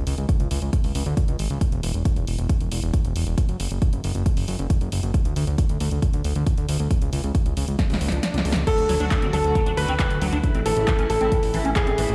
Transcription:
0.07 analog synth bass C#2, open hi-hat
0.18 analog synth bass C#2, closed hi-hat
0.29 kick, closed hi-hat
0.40 analog synth bass C#2, closed hi-hat
0.51 analog synth bass C#2, open hi-hat
0.62 analog synth bass C#2, closed hi-hat
0.73 kick, closed hi-hat
0.84 analog synth bass C#2, open hi-hat
0.95 analog synth bass C#2, open hi-hat
1.06 analog synth bass D2, closed hi-hat
1.17 kick, closed hi-hat
1.28 analog synth bass C#2, closed hi-hat
1.39 analog synth bass G#1, open hi-hat
1.50 analog synth bass C#2, closed hi-hat
1.61 kick, closed hi-hat
1.72 analog synth bass E1, closed hi-hat
1.83 analog synth bass E1, open hi-hat
1.94 analog synth bass E1, closed hi-hat
2.05 kick, closed hi-hat
2.16 analog synth bass E1, closed hi-hat
2.27 analog synth bass E1, open hi-hat
2.38 analog synth bass E1, closed hi-hat
2.49 kick, closed hi-hat
2.60 analog synth bass E1, closed hi-hat
2.71 analog synth bass E1, open hi-hat
2.83 analog synth bass E1, closed hi-hat
2.94 kick, closed hi-hat
3.05 analog synth bass E1, closed hi-hat
3.16 analog synth bass E1, open hi-hat
3.27 analog synth bass E1, closed hi-hat
3.38 kick, closed hi-hat
3.49 analog synth bass F#1, closed hi-hat
3.60 analog synth bass F#1, open hi-hat
3.71 analog synth bass F#1, closed hi-hat
3.82 kick, closed hi-hat
3.93 analog synth bass F#1, closed hi-hat
4.04 analog synth bass F#1, open hi-hat
4.15 analog synth bass F#1, closed hi-hat
4.26 kick, closed hi-hat
4.37 analog synth bass F#1, open hi-hat
4.48 analog synth bass F#1, open hi-hat
4.59 analog synth bass F#1, closed hi-hat
4.70 kick, closed hi-hat
4.81 analog synth bass F#1, closed hi-hat
4.92 analog synth bass F#1, open hi-hat
5.03 analog synth bass F#1, closed hi-hat
5.14 kick, closed hi-hat
5.25 analog synth bass D2, closed hi-hat
5.36 analog synth bass D2, open hi-hat
5.47 analog synth bass D2, closed hi-hat
5.58 kick, closed hi-hat
5.69 analog synth bass D2, closed hi-hat
5.80 analog synth bass D2, open hi-hat
5.91 analog synth bass D2, closed hi-hat
6.02 kick, closed hi-hat
6.13 analog synth bass D2, closed hi-hat
6.24 analog synth bass D2, open hi-hat
6.36 analog synth bass D2, closed hi-hat
6.47 kick, closed hi-hat
6.58 analog synth bass D2, closed hi-hat
6.69 analog synth bass D2, open hi-hat
6.80 analog synth bass D2, closed hi-hat
6.91 kick, closed hi-hat
7.02 analog synth bass C#2, closed hi-hat
7.13 analog synth bass C#2, open hi-hat
7.24 analog synth bass C#2, closed hi-hat
7.35 kick, closed hi-hat
7.46 analog synth bass C#2, closed hi-hat
7.57 analog synth bass C#2, open hi-hat
7.68 analog synth bass C#2, closed hi-hat
7.79 kick, snare, closed hi-hat, swell
7.90 analog synth bass C#2, snare, open hi-hat
8.01 analog synth bass C#2, open hi-hat
8.08 analog synth bass C#2, snare, closed hi-hat
8.23 snare, closed hi-hat
8.34 analog synth bass C#2, snare, closed hi-hat
8.45 analog synth bass C#2, open hi-hat
8.52 analog synth bass C#2, snare, closed hi-hat
8.67 string section D3 F#3 A3 F#4, acid bass F#3, grand piano A4, kick, closed hi-hat, crash
8.78 analog synth bass D2, closed hi-hat
8.89 analog synth bass D2, acid bass F#3, open hi-hat
9.00 analog synth bass D2, string section D3 F#3 A3 F#4, acid bass D4, closed hi-hat
9.11 kick, clap, closed hi-hat
9.22 analog synth bass D2, string section D3 F#3 A3 F#4, acid bass C4, closed hi-hat
9.33 analog synth bass D2, acid bass F#3, grand piano A4, open hi-hat
9.44 analog synth bass D2, string section D3 F#3 A3 F#4, closed hi-hat
9.55 acid bass F#3, kick, closed hi-hat
9.66 analog synth bass D2, acid bass D4, closed hi-hat
9.77 analog synth bass D2, string section D3 F#3 A3 F#4, grand piano B4, open hi-hat
9.88 analog synth bass D2, acid bass C4, closed hi-hat
9.99 string section D3 F#3 A3 F#4, acid bass F#3, kick, clap, closed hi-hat
10.10 analog synth bass D2, closed hi-hat
10.21 analog synth bass D2, string section D3 F#3 A3 F#4, acid bass F#3, open hi-hat
10.32 analog synth bass D2, acid bass D4, closed hi-hat
10.44 string section C#3 E3 A3 E4, kick, closed hi-hat
10.55 analog synth bass A1, acid bass C4, closed hi-hat
10.66 analog synth bass A1, acid bass E3, grand piano A4, open hi-hat
10.77 analog synth bass A1, string section C#3 E3 A3 E4, closed hi-hat
10.88 acid bass E3, kick, clap, closed hi-hat
10.99 analog synth bass A1, string section C#3 E3 A3 E4, acid bass C#4, closed hi-hat
11.10 analog synth bass A1, grand piano A4, open hi-hat
11.21 analog synth bass A1, string section C#3 E3 A3 E4, acid bass C4, closed hi-hat
11.32 acid bass E3, kick, closed hi-hat
11.43 analog synth bass A1, open hi-hat
11.54 analog synth bass A1, string section C#3 E3 A3 E4, acid bass E3, open hi-hat
11.65 analog synth bass A1, acid bass C#4, closed hi-hat
11.76 string section C#3 E3 A3 E4, grand piano G#4, kick, clap, closed hi-hat
11.87 analog synth bass A1, acid bass C4, closed hi-hat
11.98 analog synth bass A1, string section C#3 E3 A3 E4, acid bass E3, open hi-hat
12.09 analog synth bass A1, closed hi-hat

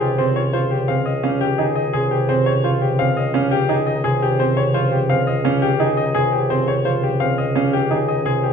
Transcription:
Already playing: bassoon C#2, harp C3 C#3 D#3 F3 G3
0.00 clarinet F4, grand piano G4
0.18 harp C#3, grand piano C4 C5, clarinet F4
0.36 clarinet F4, grand piano C#5
0.53 harp F3, grand piano F4 C5, clarinet F4
0.71 grand piano G4
0.88 harp C#3, grand piano C4 F5
1.06 grand piano D#5
1.23 harp G3, grand piano C#4 F5
1.41 grand piano G4
1.58 harp D#3, grand piano D#4 G#4
1.76 grand piano D#5
1.93 harp C3, grand piano G#4
2.11 grand piano G4
2.29 harp C#3, grand piano C4 C5
2.46 grand piano C#5
2.64 harp F3, grand piano F4 C5
2.81 grand piano G4
2.99 harp C#3, grand piano C4 F5
3.17 grand piano D#5
3.34 harp G3, grand piano C#4 F5
3.51 grand piano G4
3.69 harp D#3, grand piano D#4 G#4
3.87 grand piano D#5
4.04 harp C3, grand piano G#4
4.22 grand piano G4
4.39 harp C#3, grand piano C4 C5
4.57 grand piano C#5
4.74 harp F3, grand piano F4 C5
4.92 grand piano G4
5.10 harp C#3, grand piano C4 F5
5.27 grand piano D#5
5.45 harp G3, grand piano C#4 F5
5.62 grand piano G4
5.80 harp D#3, grand piano D#4 G#4
5.97 grand piano D#5
6.15 harp C3, grand piano G#4
6.32 grand piano G4
6.50 harp C#3, grand piano C4 C5
6.68 grand piano C#5
6.85 harp F3, grand piano F4 C5
7.03 grand piano G4
7.20 harp C#3, grand piano C4 F5
7.38 grand piano D#5
7.55 harp G3, grand piano C#4 F5
7.73 grand piano G4
7.90 harp D#3, grand piano D#4 G#4
8.08 grand piano D#5
8.25 harp C3, grand piano G#4
8.43 grand piano G4

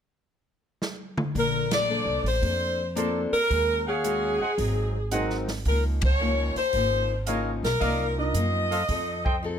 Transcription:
0.82 snare
1.18 mid tom
1.35 upright bass A#1, steel-string acoustic guitar A#3 D4 A4 C5, kick, open hi-hat
1.39 saxophone section A#4
1.71 saxophone section D5, snare, ride
1.89 steel-string acoustic guitar A#3 D4 A4 C5
2.06 upright bass C2
2.24 upright bass A1, saxophone section C5, open hi-hat
2.41 upright bass F2, steel-string acoustic guitar A#3 D4 A4 C5, kick, open hi-hat
2.95 steel-string acoustic guitar A#3 D4 A4 C5, grand piano C4 D4 F4 A4, trumpet section A#4 C5 D5 A5, closed hi-hat
3.32 saxophone section A#4, muted upright bass stroke, open hi-hat
3.50 upright bass D#2, steel-string acoustic guitar D#3 G#3 C#4 F#4, kick, open hi-hat
3.87 trumpet section G#4 C#5 F5 F#5, saxophone section G#4
4.04 steel-string acoustic guitar D#3 G#3 C#4 F#4, closed hi-hat
4.39 trumpet section G#4 C5 D#5 F#5, muted upright bass stroke
4.57 upright bass G#1, steel-string acoustic guitar G#2 F#3 C4 D#4, kick, open hi-hat
5.11 steel-string acoustic guitar G#2 F#3 C4 D#4, grand piano C4 D#4 F#4 A#4, trumpet section G#4 C5 D#5 F#5, closed hi-hat
5.30 snare
5.48 snare, open hi-hat
5.65 upright bass C#2, steel-string acoustic guitar C#3 F3 A#3 D#4, saxophone section A#4, kick, open hi-hat
6.02 kick, ride
6.06 saxophone section C#5
6.19 steel-string acoustic guitar C#3 F3 A#3 D#4
6.56 saxophone section C5, muted upright bass stroke, open hi-hat
6.73 upright bass G#1, steel-string acoustic guitar C#3 F3 A#3, kick, open hi-hat
6.77 steel-string acoustic guitar D#4
7.27 steel-string acoustic guitar C#3 F3 A#3 D#4, trumpet section A#4 C#5 D#5 F5, closed hi-hat
7.63 upright bass B1, saxophone section A#4, snare, open hi-hat
7.80 upright bass C2, steel-string acoustic guitar C3 F3 A#3 D#4, trumpet section A#4 D5 D#5 F5, kick, open hi-hat
8.18 grand piano D4 D#4 F4 A#4, saxophone section D#5
8.34 upright bass F#2, steel-string acoustic guitar C3 F3 A#3 D#4, closed hi-hat
8.71 trumpet section A4 C5 D#5 F5, open hi-hat
8.88 upright bass F2, steel-string acoustic guitar F3 C4 D#4 A4, kick, open hi-hat
9.25 trumpet section A4 C5 D#5 G5, kick
9.43 steel-string acoustic guitar F3 C4 D#4 A4

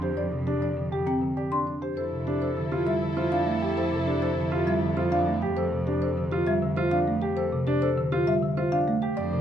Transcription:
Already playing: cello F2
0.02 marimba G4, grand piano C5
0.17 grand piano D5, marimba D5
0.32 marimba C3
0.47 grand piano D4, marimba G4
0.62 grand piano D5, marimba D5
0.77 marimba D3
0.92 grand piano G4, marimba G4
1.07 marimba C4 G5
1.22 marimba D3
1.37 grand piano G4, marimba D5
1.52 grand piano D4, marimba C6
1.67 marimba D4
1.82 marimba G4, grand piano C5
1.97 cello F2, violin section E4 A4, french horn E4, grand piano A4, marimba C5
2.12 marimba C3
2.27 grand piano D4, marimba G4
2.42 grand piano A4, marimba C5
2.57 marimba D3
2.72 grand piano F4, marimba G4
2.87 marimba G3 E5
3.02 marimba D3
3.17 grand piano F4, marimba C5
3.32 grand piano D4, marimba F5
3.47 marimba A3
3.62 grand piano G4, marimba G4
3.77 grand piano A4, marimba C5
3.92 marimba C3
4.07 grand piano D4, marimba G4
4.22 grand piano A4, marimba C5
4.37 marimba D3
4.52 grand piano F4, marimba G4
4.67 marimba G3 E5
4.82 marimba D3
4.97 grand piano F4, marimba C5
5.12 grand piano D4, marimba F5
5.27 marimba A3
5.42 marimba G4, grand piano G4
5.57 grand piano A4, marimba C5
5.72 marimba C3
5.87 grand piano D4, marimba G4
6.02 grand piano A4, marimba C5
6.17 marimba D3
6.31 grand piano F4, marimba G4
6.47 marimba G3 E5
6.62 marimba D3
6.77 grand piano F4, marimba C5
6.91 grand piano D4, marimba F5
7.08 marimba A3
7.22 marimba G4, grand piano G4
7.37 grand piano A4, marimba C5
7.52 marimba C3
7.67 grand piano D4, marimba G4
7.82 grand piano A4, marimba C5
7.98 marimba D3
8.12 grand piano F4, marimba G4
8.27 marimba G3 E5
8.43 marimba D3
8.57 grand piano F4, marimba C5
8.72 grand piano D4, marimba F5
8.88 marimba A3
9.02 marimba G4, grand piano G4
9.17 cello F2, violin section D4 C5, french horn D4, marimba D5, grand piano D5
9.33 marimba C3

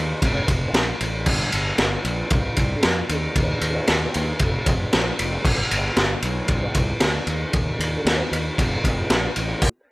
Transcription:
Already playing: fingered electric bass D#2
0.22 fingered electric bass F1, kick, ride
0.48 fingered electric bass F1, kick, ride
0.73 fingered electric bass A#1, snare, ride
1.01 fingered electric bass A1, ride
1.26 fingered electric bass G1, kick, crash
1.52 fingered electric bass G1, ride
1.78 fingered electric bass G1, snare, ride
2.04 fingered electric bass A#1, ride
2.30 fingered electric bass C2, kick, ride
2.56 fingered electric bass C2, kick, ride
2.83 fingered electric bass F2, snare, ride
3.09 fingered electric bass D#2, ride
3.35 fingered electric bass D#2, kick, ride
3.61 fingered electric bass D#2, ride
3.87 fingered electric bass D#2, snare, ride
4.14 fingered electric bass D#2, ride
4.39 fingered electric bass F1, kick, ride
4.66 fingered electric bass F1, kick, ride
4.93 fingered electric bass A#1, snare, ride
5.19 fingered electric bass F1, ride
5.45 fingered electric bass G1, kick, crash
5.71 fingered electric bass G1, ride
5.96 fingered electric bass G1, snare, ride
6.22 fingered electric bass B1, ride
6.48 fingered electric bass C2, kick, ride
6.74 fingered electric bass C2, kick, ride
7.00 fingered electric bass D2, snare, ride
7.27 fingered electric bass D#2, ride
7.53 fingered electric bass D#2, kick, ride
7.79 fingered electric bass D#2, ride
8.05 fingered electric bass D#2, snare, ride
8.31 fingered electric bass D#2, ride
8.58 fingered electric bass F1, kick, ride
8.84 fingered electric bass F1, kick, ride
9.10 fingered electric bass A#1, snare, ride
9.36 fingered electric bass A1, ride
9.62 fingered electric bass G1, kick, crash

